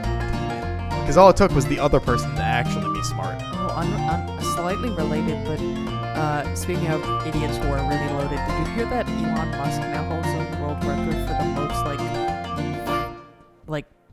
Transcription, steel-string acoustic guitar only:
0.04 A#2
0.33 D3 A#3 D4 F4
0.49 D4 F4
0.62 F2
0.91 D3 A#3 D4 F4
1.08 D4 F4
1.21 A#2
1.49 D3 A#3 D4 F4
1.65 D4 F4
1.77 F2
2.06 D3 A#3 D4 F4
2.36 D#3
2.65 G3 A#3 D#4 G4
2.82 D#4 G4
2.95 D3
3.24 C3
3.53 A#2
3.81 D3 A#3 D4 F4
4.11 F2
4.40 D3 A#3 D4 F4
4.56 D4 F4
4.69 F2
4.98 F3 A3 C4 F4
5.28 C3
5.57 F3 A3 C4 F4
5.87 A#2
6.15 D3 A#3 D4 F4
6.31 D4 F4
6.44 F2
6.74 D3 A#3 D4 F4
6.89 D4 F4
7.03 A#2
7.32 D3 A#3 D4 F4
7.49 D4 F4
7.62 F2
7.91 D3 A#3 D4 F4
8.07 D4 F4
8.20 F2
8.48 F3 A3 C4 F4
8.78 C3
9.06 F3 A3 C4 F4
9.36 A#2
9.64 D3 A#3 D4 F4
9.81 D4 F4
9.94 F2
10.23 D3 A#3 D4 F4
10.38 D4 F4
10.53 F2
10.81 F3 A3 C4 F4
11.11 C3
11.40 F3 A3 C4 F4
11.56 C4 F4
11.70 A#2
11.98 D3 A#3 D4 F4
12.14 D4 F4
12.28 F2
12.56 D3 A#3 D4 F4
12.73 D4 F4
12.86 A#2 D3 A#3 D4 F4

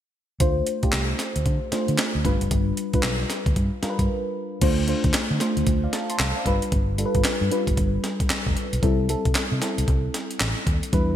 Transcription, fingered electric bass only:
0.40 D2
0.83 muted fingered electric bass stroke
0.93 C2
1.36 D2
1.46 D3
1.72 muted fingered electric bass stroke
1.89 D3
2.15 D2
2.25 G1
2.41 F#1
2.51 G1
2.94 muted fingered electric bass stroke
3.04 B1
3.46 D2
3.56 G2
3.83 muted fingered electric bass stroke
3.99 G2
4.62 D2
5.04 D2
5.14 muted fingered electric bass stroke
5.31 D3
5.57 D2
5.67 D2
6.20 C2
6.46 G1
6.72 G1
7.15 G1
7.25 muted fingered electric bass stroke
7.41 G2
7.67 G1
7.77 G1
8.30 muted fingered electric bass stroke
8.47 F1
8.73 B1
8.83 C2
9.26 C2
9.52 C3
9.78 C2
9.88 C2
10.40 A1
10.67 D#2
10.93 E2

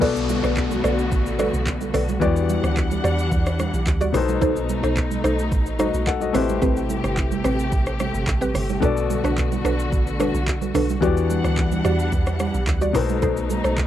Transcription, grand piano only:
0.00 B2 B3 F#4 A4 D5
2.20 E3 B3 F#4 G4
2.24 D5
4.13 B2 B3 D#4 A4 C5
5.79 F#4 D#5
6.07 A4 F#5
6.21 F#4 D#5
6.33 A3 E4 G4 B4 C5
8.80 B2 B3 F#4 A4
8.84 D5
11.01 E3 B3 F#4 G4 D5
12.93 B2 B3 D#4 A4
12.97 C5

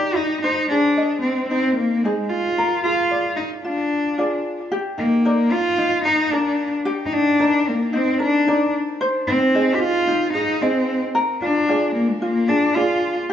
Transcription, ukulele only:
Already playing: D#4 G4 A#4 D5
0.44 C5
0.70 G#4
0.97 D#5
1.51 D#4
2.05 D#4 G#4 D#5
2.58 A#4
2.84 G#4
3.11 D5
3.64 F4
4.18 F4 G#4 D5
4.72 G4
4.98 D#4
5.25 D#4 A#4 D5
5.78 D#4
6.05 A#4
6.33 A#4 D5
6.85 G4
7.12 D#4
7.39 D#4 A#4 D5
7.93 D#4
8.20 A#4
8.47 D#4 A#4 D5
9.01 C5
9.27 D#4
9.54 D#4 G#4 D#5
10.07 D#4
10.34 G#4
10.61 D#4 G#4 D#5
11.15 A#4
11.42 F4
11.69 F4 G#4 D5
12.22 F4
12.48 G#4
12.76 F4 G#4 D5
13.29 G4

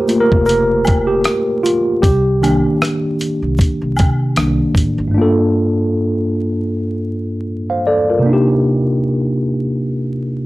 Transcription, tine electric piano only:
Already playing: A3 A#3 F4 G4 A#4 C5
0.08 A3 A#3 F4
0.20 A#4
0.46 A#4
1.07 G4
1.63 F4
2.02 G4
2.42 D#3 A#3 D4
4.36 D#3 A#3 D4
5.08 G2 A3
5.14 A#3 D4 F4
5.21 A4
7.70 C5 F5
7.87 A4 D5
8.10 F4 A#4
8.19 C3 A#3
8.26 D4 D#4
8.33 G4

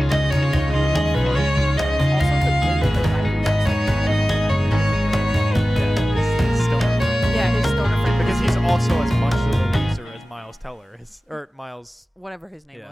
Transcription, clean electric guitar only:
Already playing: C#3 G#4
0.01 F4
0.12 D#4
0.33 D#4
0.43 F4
0.53 D#4
0.74 F4
0.95 G#4
1.17 D#4
1.26 F4
1.37 C#3
1.58 F4
1.78 D#4
1.99 F4
2.20 D#4
2.41 F4
2.62 G#4
2.83 G#2
3.04 G#2
3.25 D#4
3.46 B3
3.67 D#4
3.88 B3
4.09 D#4
4.29 G#4
4.51 D#4
4.72 G#2
4.93 D#4
5.13 B3
5.35 D#4
5.55 B3
5.76 D#4
5.97 G#4
6.18 D#4
6.39 A#2
6.60 F4
6.81 C#4
7.02 F4
7.23 C#4
7.44 F4
7.64 A#4
7.85 F4
8.06 A#2
8.27 F4
8.48 C#4
8.69 F4
8.90 C#4
9.11 F4
9.32 A#4
9.53 F4
9.73 G#2 D#3 F#3 B3 D#4 G#4

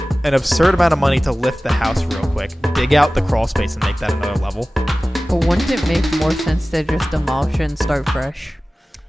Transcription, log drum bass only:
0.51 D2
0.78 D2
1.05 D2
1.70 C#2
1.96 E2
2.23 E2
2.64 E2
2.91 E2
3.17 F#2
3.56 D2
4.09 D2
4.77 B1
5.03 B1
5.29 B1
5.42 A1
5.56 C#2
5.83 B1
5.95 A1
6.21 B1
6.48 A1
6.89 A1
7.16 B1
7.42 C#2
7.81 A1

